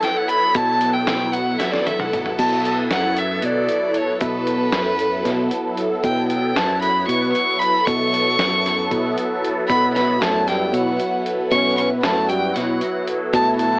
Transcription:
0.03 G5, snare, closed hi-hat, shaker
0.15 F#3 B3 E4 A4 F#5
0.28 B5, closed hi-hat
0.54 B2 F#3 B3 E4 A4 A5, kick, closed hi-hat, shaker
0.81 closed hi-hat
0.94 G5
1.05 F#3 B3 E4 F#4, snare, closed hi-hat
1.32 F#5, closed hi-hat, shaker
1.46 F#3 B3 E4 A4
1.59 E5, snare, closed hi-hat, shaker
1.72 D5, snare
1.86 E5, closed hi-hat, high tom
1.97 F#3 B3 E4 A4 F#5, mid tom
2.13 closed hi-hat, mid tom
2.26 floor tom
2.37 B2 F#3 B3 E4 A4 A5, kick, closed hi-hat, crash, shaker
2.65 A5, closed hi-hat
2.88 F#2 F#3 B3 E4 A4, snare, closed hi-hat
2.92 F#5
3.16 E5, closed hi-hat, shaker
3.29 F#3 B3 E4 A4
3.42 B2 D5, closed hi-hat
3.69 closed hi-hat, shaker
3.81 F#3 B3 E4 A4
3.94 C#5, closed hi-hat
4.20 B2 F#3 B3 E4 A4 B4, kick, closed hi-hat, shaker
4.47 closed hi-hat
4.72 F#2 F#3 B3 E4 A4, snare, closed hi-hat
4.99 closed hi-hat, shaker
5.11 F#3 B3 E4 A4
5.25 B2, snare, closed hi-hat
5.51 closed hi-hat, shaker
5.62 F#3 B3 E4 A4
5.78 closed hi-hat
6.02 B2 F#3 B3 E4 A4 G5, kick, closed hi-hat, shaker
6.29 G5, closed hi-hat
6.54 F#2 F#3 B3 E4 F#4 A5, snare, closed hi-hat
6.82 B5, closed hi-hat, shaker
6.93 F#3 B3 E4 B4
7.08 B2 C#6, closed hi-hat
7.33 C#6, closed hi-hat, shaker
7.46 F#3 B3 E4 A4
7.59 B5, closed hi-hat
7.86 B2 F#3 B3 E4 A4 C#6, kick, closed hi-hat, shaker
8.14 closed hi-hat
8.38 F#2 F#3 B3 E4 A4, snare, closed hi-hat, shaker
8.65 snare, closed hi-hat, shaker
8.78 F#3 B3 E4 A4
8.91 B2, kick, closed hi-hat
9.17 closed hi-hat, shaker
9.29 F#3 B3 E4 A4
9.43 closed hi-hat, shaker
9.68 B2 F#3 B3 E4 F#4 B5, kick, closed hi-hat, shaker
9.95 B3 B5, snare, closed hi-hat
10.20 F#2 F#3 A3 B3 E4 A4 A5, snare, closed hi-hat
10.47 G3 G5, snare, closed hi-hat, shaker
10.59 F#3 B3 E4 F#4
10.73 B2 F#3 F#5, closed hi-hat
10.99 closed hi-hat, shaker
11.10 F#3 B3 E4 A4
11.26 closed hi-hat
11.49 B2 F#3 B3 C#4 E4 B4 C#6, kick, closed hi-hat, shaker
11.77 C#4 C#6, closed hi-hat
12.01 F#2 F#3 A3 B3 E4 F#4 A5, snare, closed hi-hat
12.29 G3 G5, closed hi-hat, shaker
12.42 F#3 B3 E4 F#4
12.54 B2 F#3 F#5, snare, closed hi-hat
12.81 closed hi-hat, shaker
12.93 F#3 B3 E4 A4
13.07 closed hi-hat
13.33 B2 F#3 A3 B3 E4 A4 A5, kick, closed hi-hat, shaker
13.57 A3 A5, closed hi-hat

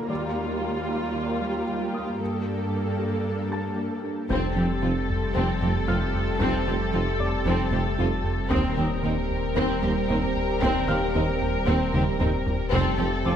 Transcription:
Already playing: A#3 A#4
0.09 D#2 D#3 G3 F4 G4 D5 D6
0.36 D#4
0.89 D#4
1.15 D#3
1.41 G3
1.67 G3
1.93 A#3 D#6
2.20 G2 G3 A#3 D4 A4
2.47 G4
2.99 G4
3.25 G3
3.52 A5 A6
3.78 A#3
4.04 D4
4.29 F1 F2 F3 G3 A3 C4 G4 A4 G5 G6, taiko
4.56 F1 F2 F3 C4 G4
4.82 F1 F2 F3 C4 F4
5.09 F2, taiko
5.35 F1 F2 F3 C4
5.62 F1 F2 A3 C4 G4
5.88 F1 F2 C4 F4 F6
6.14 F2
6.40 F1 F2 F3 C4, taiko
6.66 F1 F2 F3 C4 G4
6.93 F1 F2 F3 C4 F4
7.20 F2 D5 D6
7.45 F1 F2 F3 C4
7.72 F1 F2 A3 C4 G4
7.98 F1 F2 C4 F4
8.24 F2
8.50 D#1 D#2 D#3 G3 C4 G4 A#4 D#6, taiko
8.77 D#2 D#3 A#3 C4 G4
9.03 D#2 D#3 A#3 C4 D#4
9.30 D#2
9.56 D#2 D#3 C4
9.82 D#2 G3 C4 G4
10.09 D#2 C4 D#4
10.36 D#2
10.62 D#2 D#3 C4, taiko
10.88 D#2 D#3 A#3 C4 G4 F5 F6
11.14 D#2 D#3 A#3 C4 D#4
11.42 D#2
11.66 D#2 D#3 C4
11.93 D#2 G3 C4 G4, taiko mid
12.19 D#2 C4 D#4, taiko low-mid
12.47 D#2, taiko low
12.72 F1 F2 F3 G3 A3 C4 G4 A4, taiko
12.99 F1 F2 F3 C4 G4
13.25 F1 F2 F3 C4 F4 D6

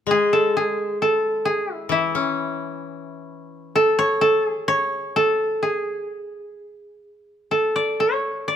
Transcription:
0.07 G#3
0.11 G#4
0.33 A4
0.57 G#4
1.02 A4
1.45 G#4
1.74 E4
1.89 E3 E4
2.15 C#4
3.75 A4
3.99 C#5
4.21 A4
4.46 G#4
4.68 C#5
5.16 A4
5.63 G#4
7.51 A4
7.76 D5
8.00 C#5
8.48 D5

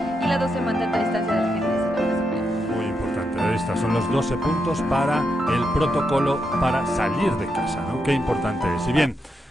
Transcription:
Already playing: A3 C4 F4 F5
0.22 F2 A5
0.58 A3 C4 F4
0.75 G5
0.93 A3 C4 F4 F5
1.28 A2 E5
1.62 A3 C4 F4 D5
1.97 A3 C4 F4 C5
2.32 A2
2.69 A3 C4 F4
3.04 A3 C4 F4
3.38 F2 A5
3.73 A3 C4 F4
3.90 C6
4.09 A3 C4 F4
4.42 F2 C6
4.78 A3 C4 F4
4.94 B5
5.12 A3 C4 F4 C6
5.39 E6
5.47 F2 D6
5.62 C6
5.82 A3 D4 F4 D6
5.99 E6
6.18 A3 D4 F4 D6
6.43 C6
6.52 F2 D6
6.68 A5
6.87 A3 D4 F4
7.02 C6
7.20 A3 D4 F4 B5
7.48 A5
7.55 E2 G5
7.93 C4 G4
8.08 A5
8.27 C4 G4 G5
8.61 F2 B5
8.78 A5
8.96 C4 F4 A4 F5

